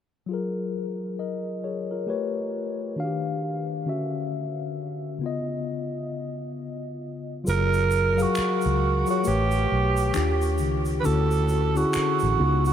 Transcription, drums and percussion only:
0, 0, Header, 1, 2, 480
1, 0, Start_track
1, 0, Tempo, 895522
1, 156, Time_signature, 4, 2, 24, 8
1, 6822, End_track
2, 0, Start_track
2, 0, Title_t, "Drums"
2, 4004, Note_on_c, 9, 82, 56
2, 4057, Note_off_c, 9, 82, 0
2, 4146, Note_on_c, 9, 82, 42
2, 4200, Note_off_c, 9, 82, 0
2, 4239, Note_on_c, 9, 82, 43
2, 4292, Note_off_c, 9, 82, 0
2, 4388, Note_on_c, 9, 82, 39
2, 4441, Note_off_c, 9, 82, 0
2, 4477, Note_on_c, 9, 26, 56
2, 4477, Note_on_c, 9, 82, 54
2, 4530, Note_off_c, 9, 26, 0
2, 4530, Note_off_c, 9, 82, 0
2, 4617, Note_on_c, 9, 82, 41
2, 4670, Note_off_c, 9, 82, 0
2, 4858, Note_on_c, 9, 82, 45
2, 4912, Note_off_c, 9, 82, 0
2, 4954, Note_on_c, 9, 82, 67
2, 5007, Note_off_c, 9, 82, 0
2, 5098, Note_on_c, 9, 82, 36
2, 5152, Note_off_c, 9, 82, 0
2, 5342, Note_on_c, 9, 82, 49
2, 5396, Note_off_c, 9, 82, 0
2, 5435, Note_on_c, 9, 26, 58
2, 5435, Note_on_c, 9, 82, 55
2, 5488, Note_off_c, 9, 26, 0
2, 5488, Note_off_c, 9, 82, 0
2, 5584, Note_on_c, 9, 82, 42
2, 5637, Note_off_c, 9, 82, 0
2, 5670, Note_on_c, 9, 82, 43
2, 5724, Note_off_c, 9, 82, 0
2, 5817, Note_on_c, 9, 82, 43
2, 5871, Note_off_c, 9, 82, 0
2, 5920, Note_on_c, 9, 82, 53
2, 5973, Note_off_c, 9, 82, 0
2, 6062, Note_on_c, 9, 82, 42
2, 6116, Note_off_c, 9, 82, 0
2, 6156, Note_on_c, 9, 82, 43
2, 6209, Note_off_c, 9, 82, 0
2, 6304, Note_on_c, 9, 82, 39
2, 6358, Note_off_c, 9, 82, 0
2, 6396, Note_on_c, 9, 26, 57
2, 6396, Note_on_c, 9, 82, 56
2, 6450, Note_off_c, 9, 26, 0
2, 6450, Note_off_c, 9, 82, 0
2, 6536, Note_on_c, 9, 82, 42
2, 6589, Note_off_c, 9, 82, 0
2, 6782, Note_on_c, 9, 82, 44
2, 6822, Note_off_c, 9, 82, 0
2, 6822, End_track
0, 0, End_of_file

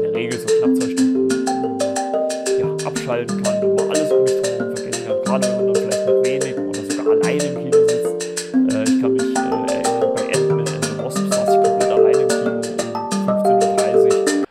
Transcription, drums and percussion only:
0, 0, Header, 1, 2, 480
1, 0, Start_track
1, 0, Key_signature, -2, "major"
1, 0, Tempo, 328228
1, 1904, Time_signature, 12, 3, 24, 8
1, 21129, End_track
2, 0, Start_track
2, 0, Title_t, "Drums"
2, 456, Note_on_c, 9, 70, 61
2, 603, Note_off_c, 9, 70, 0
2, 699, Note_on_c, 9, 70, 70
2, 845, Note_off_c, 9, 70, 0
2, 1179, Note_on_c, 9, 70, 54
2, 1325, Note_off_c, 9, 70, 0
2, 1423, Note_on_c, 9, 70, 60
2, 1570, Note_off_c, 9, 70, 0
2, 1901, Note_on_c, 9, 70, 51
2, 2047, Note_off_c, 9, 70, 0
2, 2145, Note_on_c, 9, 70, 62
2, 2292, Note_off_c, 9, 70, 0
2, 2631, Note_on_c, 9, 70, 50
2, 2777, Note_off_c, 9, 70, 0
2, 2866, Note_on_c, 9, 70, 72
2, 3012, Note_off_c, 9, 70, 0
2, 3364, Note_on_c, 9, 70, 50
2, 3510, Note_off_c, 9, 70, 0
2, 3599, Note_on_c, 9, 70, 72
2, 3745, Note_off_c, 9, 70, 0
2, 4081, Note_on_c, 9, 70, 52
2, 4227, Note_off_c, 9, 70, 0
2, 4327, Note_on_c, 9, 70, 61
2, 4473, Note_off_c, 9, 70, 0
2, 4803, Note_on_c, 9, 70, 51
2, 4949, Note_off_c, 9, 70, 0
2, 5038, Note_on_c, 9, 70, 65
2, 5184, Note_off_c, 9, 70, 0
2, 5531, Note_on_c, 9, 70, 52
2, 5677, Note_off_c, 9, 70, 0
2, 5773, Note_on_c, 9, 70, 68
2, 5919, Note_off_c, 9, 70, 0
2, 6247, Note_on_c, 9, 70, 54
2, 6393, Note_off_c, 9, 70, 0
2, 6492, Note_on_c, 9, 70, 70
2, 6638, Note_off_c, 9, 70, 0
2, 6964, Note_on_c, 9, 70, 56
2, 7110, Note_off_c, 9, 70, 0
2, 7205, Note_on_c, 9, 70, 69
2, 7351, Note_off_c, 9, 70, 0
2, 7690, Note_on_c, 9, 70, 52
2, 7836, Note_off_c, 9, 70, 0
2, 7932, Note_on_c, 9, 70, 66
2, 8078, Note_off_c, 9, 70, 0
2, 8406, Note_on_c, 9, 70, 53
2, 8552, Note_off_c, 9, 70, 0
2, 8650, Note_on_c, 9, 70, 71
2, 8796, Note_off_c, 9, 70, 0
2, 9131, Note_on_c, 9, 70, 55
2, 9277, Note_off_c, 9, 70, 0
2, 9375, Note_on_c, 9, 70, 72
2, 9521, Note_off_c, 9, 70, 0
2, 9852, Note_on_c, 9, 70, 54
2, 9999, Note_off_c, 9, 70, 0
2, 10091, Note_on_c, 9, 70, 59
2, 10237, Note_off_c, 9, 70, 0
2, 10577, Note_on_c, 9, 70, 50
2, 10723, Note_off_c, 9, 70, 0
2, 10816, Note_on_c, 9, 70, 67
2, 10962, Note_off_c, 9, 70, 0
2, 11298, Note_on_c, 9, 70, 54
2, 11445, Note_off_c, 9, 70, 0
2, 11527, Note_on_c, 9, 70, 68
2, 11673, Note_off_c, 9, 70, 0
2, 11997, Note_on_c, 9, 70, 57
2, 12144, Note_off_c, 9, 70, 0
2, 12241, Note_on_c, 9, 70, 75
2, 12387, Note_off_c, 9, 70, 0
2, 12724, Note_on_c, 9, 70, 54
2, 12871, Note_off_c, 9, 70, 0
2, 12957, Note_on_c, 9, 70, 68
2, 13103, Note_off_c, 9, 70, 0
2, 13438, Note_on_c, 9, 70, 52
2, 13584, Note_off_c, 9, 70, 0
2, 13679, Note_on_c, 9, 70, 67
2, 13825, Note_off_c, 9, 70, 0
2, 14159, Note_on_c, 9, 70, 52
2, 14305, Note_off_c, 9, 70, 0
2, 14394, Note_on_c, 9, 70, 77
2, 14540, Note_off_c, 9, 70, 0
2, 14874, Note_on_c, 9, 70, 58
2, 15021, Note_off_c, 9, 70, 0
2, 15116, Note_on_c, 9, 70, 76
2, 15262, Note_off_c, 9, 70, 0
2, 15595, Note_on_c, 9, 70, 59
2, 15741, Note_off_c, 9, 70, 0
2, 15831, Note_on_c, 9, 70, 73
2, 15977, Note_off_c, 9, 70, 0
2, 16315, Note_on_c, 9, 70, 57
2, 16461, Note_off_c, 9, 70, 0
2, 16553, Note_on_c, 9, 70, 77
2, 16699, Note_off_c, 9, 70, 0
2, 17030, Note_on_c, 9, 70, 53
2, 17176, Note_off_c, 9, 70, 0
2, 17264, Note_on_c, 9, 70, 78
2, 17410, Note_off_c, 9, 70, 0
2, 17746, Note_on_c, 9, 70, 57
2, 17893, Note_off_c, 9, 70, 0
2, 17983, Note_on_c, 9, 70, 81
2, 18129, Note_off_c, 9, 70, 0
2, 18471, Note_on_c, 9, 70, 57
2, 18617, Note_off_c, 9, 70, 0
2, 18701, Note_on_c, 9, 70, 70
2, 18847, Note_off_c, 9, 70, 0
2, 19177, Note_on_c, 9, 70, 60
2, 19323, Note_off_c, 9, 70, 0
2, 19903, Note_on_c, 9, 70, 56
2, 20049, Note_off_c, 9, 70, 0
2, 20155, Note_on_c, 9, 70, 78
2, 20301, Note_off_c, 9, 70, 0
2, 20627, Note_on_c, 9, 70, 62
2, 20773, Note_off_c, 9, 70, 0
2, 20871, Note_on_c, 9, 70, 80
2, 21017, Note_off_c, 9, 70, 0
2, 21129, End_track
0, 0, End_of_file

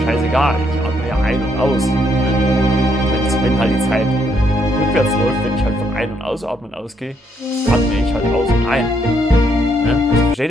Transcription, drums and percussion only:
0, 0, Header, 1, 2, 480
1, 0, Start_track
1, 0, Tempo, 536193
1, 1029, Time_signature, 6, 3, 24, 8
1, 3911, Tempo, 551978
1, 6791, Tempo, 541516
1, 9150, End_track
2, 0, Start_track
2, 0, Title_t, "Taiko and cinematic ensemble drums"
2, 1024, Note_on_c, 9, 41, 47
2, 1114, Note_off_c, 9, 41, 0
2, 2106, Note_on_c, 9, 41, 29
2, 2196, Note_off_c, 9, 41, 0
2, 3908, Note_on_c, 9, 41, 50
2, 3995, Note_off_c, 9, 41, 0
2, 4976, Note_on_c, 9, 41, 30
2, 5063, Note_off_c, 9, 41, 0
2, 6790, Note_on_c, 9, 41, 80
2, 6879, Note_off_c, 9, 41, 0
2, 7512, Note_on_c, 9, 41, 58
2, 7600, Note_off_c, 9, 41, 0
2, 8230, Note_on_c, 9, 41, 76
2, 8318, Note_off_c, 9, 41, 0
2, 8956, Note_on_c, 9, 41, 63
2, 9045, Note_off_c, 9, 41, 0
2, 9150, End_track
0, 0, End_of_file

